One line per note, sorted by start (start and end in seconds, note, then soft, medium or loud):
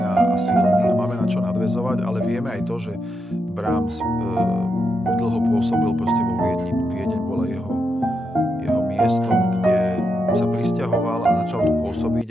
0.00 0.81 B2 medium
0.00 0.53 F#3 soft
0.00 0.14 D#4 medium
0.00 0.81 F#4 soft
0.00 0.64 D#5 medium
0.00 0.15 F#5 medium
0.17 0.84 B3 soft
0.17 0.50 F5 medium
0.48 0.58 F#5 medium
0.53 0.85 F#3 soft
0.53 0.66 F5 medium
0.64 0.75 D#5 medium
0.73 0.84 F5 medium
0.82 2.19 F#4 soft
0.82 2.26 D#5 medium
0.86 1.55 A#2 soft
1.21 1.88 F#3 soft
1.56 2.21 A#2 soft
1.90 2.23 F#3 soft
2.20 3.63 A#2 soft
2.20 3.63 F4 soft
2.20 3.25 D5 soft
2.59 3.29 F3 soft
2.94 3.65 D4 soft
3.31 3.66 F3 soft
3.66 6.35 D#2 soft
3.66 5.03 A#4 soft
3.66 4.03 F#5 medium
4.00 4.71 A#2 soft
4.00 4.38 A#5 medium
4.37 5.70 F#3 soft
4.37 5.08 F5 medium
4.73 5.39 A#2 soft
5.06 6.35 A#3 soft
5.06 6.36 A#4 soft
5.06 5.71 F#5 medium
5.40 6.04 A#2 soft
5.73 6.37 D#3 soft
5.73 6.07 F#5 medium
6.06 6.38 A#2 soft
6.06 6.37 A#5 medium
6.39 8.96 F2 soft
6.39 8.31 D#5 soft
6.39 8.31 A5 medium
6.72 7.35 C3 soft
7.05 8.31 A3 soft
7.37 8.01 C3 soft
7.70 8.96 C4 soft
8.02 8.66 C3 soft
8.02 8.33 G5 medium
8.35 8.98 D#3 soft
8.35 8.66 F5 medium
8.68 8.99 C3 soft
8.68 8.98 D#5 medium
8.99 10.27 A#2 medium
8.99 10.27 A#4 soft
8.99 9.33 F5 medium
9.31 9.96 F#3 soft
9.31 9.62 F#5 medium
9.64 10.29 F#4 medium
9.64 10.32 D#5 medium
9.98 10.30 F#3 soft
10.28 11.58 A#2 medium
10.28 10.91 D5 medium
10.32 11.59 G#4 medium
10.63 11.28 F3 soft
10.93 11.60 D4 soft
10.93 11.28 D5 medium
11.25 11.61 F3 soft
11.25 11.62 F5 medium
11.59 12.21 D#2 soft
11.59 12.21 D#5 medium
11.63 12.21 F#4 soft
11.95 12.21 A#2 soft